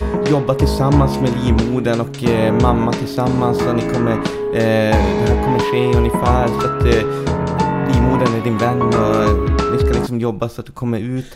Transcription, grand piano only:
0.14 B1
0.60 G#1
0.93 C#2
2.26 F#1
2.80 G#1
3.26 F#1
3.60 A1
4.93 G#1
6.14 B1
6.26 C#2
7.27 F1
7.60 F#1
8.81 G#1
8.93 A1
9.93 G1

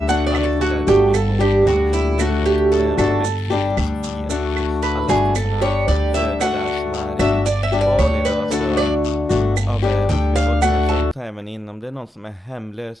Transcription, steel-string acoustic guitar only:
0.07 D3 A3 D4 F#4
0.87 A3 D4 F#4
1.13 muted steel-string acoustic guitar stroke
1.39 G3 D4 G4
1.65 D3 G3 D4 G4
2.18 D3 A3 D4 F#4
2.97 A3 D4 F#4
3.24 muted steel-string acoustic guitar stroke
3.50 G3 D4 G4
3.77 D3 G3 D4 G4
4.29 D3 A3 D4 F#4
5.09 A3 D4 F#4
5.35 muted steel-string acoustic guitar stroke
5.61 G3 D4 G4
5.87 D3 G3 D4 G4
6.40 D3 A3 D4 F#4
7.19 A3 D4 F#4
7.46 muted steel-string acoustic guitar stroke
7.72 G3 D4 G4
7.98 D3 G3 D4 G4
8.50 D3 A3 D4 F#4
9.29 A3 D4 F#4
9.56 muted steel-string acoustic guitar stroke
9.82 G3 D4 G4
10.09 D3 G3 D4 G4
10.61 D3 A3 D4 F#4

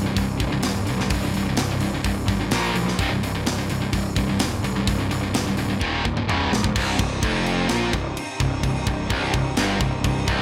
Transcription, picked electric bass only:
0.17 C1
0.40 C1
0.63 D#1
0.89 B1
1.10 C1
1.35 C1
1.59 C1
2.04 C1
2.28 G#1
2.53 A#1
2.74 B1
2.99 C1
3.22 C1
3.45 C1
3.93 C1
4.16 C1
4.39 D#1
4.64 B1
4.87 C1
5.11 C1
5.34 D1
5.81 D#1
6.05 D#1
6.27 C#1
6.52 A#1
6.75 C1
6.99 C1
7.22 F1
7.69 A#1
7.94 C1
8.40 C1
8.63 C1
8.86 C1
9.10 C1
9.34 C1
9.57 G1
9.81 C1
10.04 C1
10.28 C1

